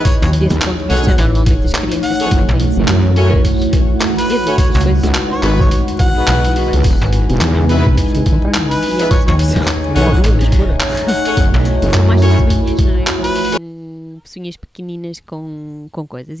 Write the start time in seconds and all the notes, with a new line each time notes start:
Already playing: D#4 D#5 G#5
0.05 A3 D#4 G#4 C#5, kick, closed hi-hat
0.22 D#2 C#5
0.33 A3, closed hi-hat
0.37 C#5
0.50 D#2, snare, closed hi-hat
0.62 clap, closed hi-hat
0.90 B1 C#4 D#4 G#4 A4 C#5 F#5, open hi-hat
1.07 F#5, kick
1.18 A1, closed hi-hat
1.35 closed hi-hat
1.46 kick, closed hi-hat
1.75 clap, closed hi-hat
1.92 closed hi-hat
2.03 F#5, open hi-hat
2.20 C#4 D#4 G#4 A4 C#5, closed hi-hat
2.31 F#1 E4 F#4 C#5, kick, closed hi-hat
2.49 B1
2.53 F#5
2.60 closed hi-hat
2.77 F#1
2.88 F#2, clap, closed hi-hat
3.16 C#4 E4 F#4 A4 C#5, open hi-hat
3.34 kick
3.45 kick, closed hi-hat
3.62 closed hi-hat
3.73 kick, closed hi-hat
4.01 clap, closed hi-hat
4.18 B4, closed hi-hat
4.30 open hi-hat
4.47 C#4 E4 F#4 A4 C#5, closed hi-hat
4.58 G#3 D#4 F#4 B4 C#5, kick, closed hi-hat
4.75 C#2 C#5
4.81 B4, closed hi-hat
5.03 C#2, snare, closed hi-hat
5.14 clap, closed hi-hat
5.32 C#5
5.43 G#1 B3 D#4 F#4 G#4 B4, clap, open hi-hat
5.60 C#5 G#5, kick
5.71 C#5, closed hi-hat
5.88 closed hi-hat
5.99 F#5, kick, closed hi-hat
6.17 B3 D#4 F#4 G#4 B4
6.27 B1, clap, closed hi-hat
6.44 closed hi-hat
6.56 B3 D#4 F#4 G#4 B4, open hi-hat
6.73 C#2, closed hi-hat
6.84 E1 E3 G#3 D#4 E4, kick, closed hi-hat
7.02 G#1
7.13 closed hi-hat
7.30 E1, closed hi-hat
7.37 D#5, clap, closed hi-hat
7.41 E2
7.69 B3 D#4 E4 G#4 B4, open hi-hat
7.87 kick
7.97 kick, closed hi-hat
8.15 closed hi-hat
8.26 kick, closed hi-hat
8.54 clap, closed hi-hat
8.71 B4, closed hi-hat
8.83 open hi-hat
8.99 B3 D#4 E4 G#4 B4, closed hi-hat
9.10 A3 D#4 G#4 C#5, kick, closed hi-hat
9.19 A3
9.27 D#2 C#5
9.39 closed hi-hat
9.54 D#2 C#5, snare, closed hi-hat
9.67 clap, closed hi-hat
9.95 B1 C#4 D#4 G#4 A4 C#5 F#5, open hi-hat
10.12 F#5, kick
10.24 A1, closed hi-hat
10.41 closed hi-hat
10.52 kick, closed hi-hat
10.80 clap, closed hi-hat
10.97 closed hi-hat
11.08 F#5, open hi-hat
11.25 C#4 D#4 G#4 A4 C#5, closed hi-hat
11.37 F#1 E4 F#4, kick, closed hi-hat
11.54 B1
11.65 closed hi-hat
11.82 F#1, closed hi-hat
11.94 F#2, clap, closed hi-hat
12.22 C#4 E4 F#4 A4 C#5, open hi-hat
12.39 F#5, kick
12.50 kick, closed hi-hat
12.67 closed hi-hat
12.79 kick, closed hi-hat
13.07 clap, closed hi-hat
13.24 B4, closed hi-hat
13.35 open hi-hat
13.45 open hi-hat
13.52 C#4 E4 F#4 A4 C#5, closed hi-hat, open hi-hat